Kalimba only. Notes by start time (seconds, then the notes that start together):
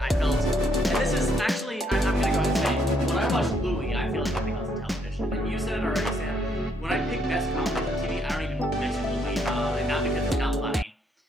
0.10 D5
0.53 D5
0.85 C5
1.06 B4
1.81 A5
2.23 G5
2.55 E5
2.77 C#5
6.91 F#5
7.34 F#5
7.66 E5
7.87 D5
8.61 G5
9.04 E5
9.36 D5
9.57 D5
10.32 F#5
10.74 F#5